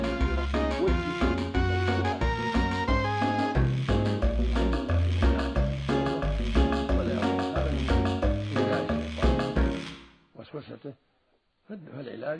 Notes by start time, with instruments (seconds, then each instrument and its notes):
Already playing: analog synth bass A#1, upright piano C#4 F4 C#5
0.03 transistor combo organ F4, bombo rim, high timbale, short guiro
0.20 analog synth bass C#2, bombo low, high timbale, long guiro
0.37 transistor combo organ F4
0.53 upright piano C#4 F4 G#4, transistor combo organ D#4, bombo rim, high conga, high timbale, short guiro
0.71 transistor combo organ C#4, high timbale, short guiro
0.87 analog synth bass F2, transistor combo organ F4, bombo low, low conga, high timbale, long guiro
1.20 analog synth bass F2, upright piano C#4 F4 G#4, bombo low, bombo rim, high conga, high timbale, low timbale, short guiro
1.37 high timbale, short guiro
1.54 analog synth bass F#2, transistor combo organ F#4, bombo low, high timbale, long guiro
1.87 upright piano C#4 F#4 A#4, bombo rim, high conga, high timbale, short guiro
2.04 transistor combo organ G#4, high timbale, short guiro
2.21 analog synth bass A#2, transistor combo organ A#4, bombo low, low conga, high timbale, long guiro
2.38 high conga
2.54 analog synth bass F#2, upright piano C#4 F#4 A#4, bombo low, bombo rim, high conga, high timbale, short guiro
2.71 high timbale, short guiro
2.88 analog synth bass G#2, transistor combo organ C5, bombo low, high timbale, long guiro
3.04 transistor combo organ G#4
3.21 upright piano C4 D#4 G#4, bombo rim, high conga, high timbale, short guiro
3.38 high timbale, short guiro
3.55 analog synth bass C3, bombo low, low conga, low timbale, long guiro
3.88 analog synth bass G#2, upright piano C4 D#4 G#4, bombo low, bombo rim, high conga, low timbale, short guiro
4.05 low timbale, short guiro
4.22 analog synth bass A#1, bombo low, bombo rim, cowbell, high conga, long guiro
4.39 high conga
4.55 upright piano C#4 F4 A#4, bombo rim, cowbell, high conga, short guiro
4.72 bombo rim, short guiro
4.88 analog synth bass F2, bombo rim, cowbell, high conga, long guiro
5.22 analog synth bass C2, upright piano C#4 F4 A#4, bombo low, bombo rim, cowbell, high conga, low timbale, short guiro
5.39 bombo rim, short guiro
5.55 analog synth bass C#2, bombo low, bombo rim, cowbell, high conga, long guiro
5.89 upright piano C#4 F4 G#4, bombo rim, cowbell, high conga, short guiro
6.06 bombo rim, low conga, short guiro
6.22 analog synth bass G#1, bombo rim, cowbell, high conga, long guiro
6.39 high conga
6.55 analog synth bass C#2, upright piano C#4 F4 G#4, bombo low, bombo rim, cowbell, high conga, low conga, low timbale, short guiro
6.72 bombo rim, short guiro
6.89 analog synth bass F#2, bombo low, bombo rim, cowbell, long guiro
7.06 high conga
7.22 upright piano C#4 F#4 A#4, bombo rim, cowbell, high conga, short guiro
7.39 bombo rim, short guiro
7.56 analog synth bass C#2, bombo rim, cowbell, high conga, long guiro
7.73 high conga
7.88 analog synth bass F#2, upright piano C#4 F#4 A#4, bombo low, bombo rim, cowbell, high conga, low timbale, short guiro
8.05 bombo rim, short guiro
8.22 analog synth bass G#2, bombo low, bombo rim, cowbell, long guiro
8.56 upright piano C4 D#4 G#4, bombo rim, cowbell, high conga, short guiro
8.72 bombo rim, low conga, short guiro
8.89 analog synth bass D#2, bombo rim, cowbell, long guiro
9.22 analog synth bass C3, upright piano C4 D#4 G#4, bombo low, bombo rim, cowbell, high conga, low conga, low timbale, short guiro
9.39 bombo rim, short guiro
9.56 analog synth bass A#1, upright piano C#4 F4 A#4, bombo low, low conga, low timbale, long guiro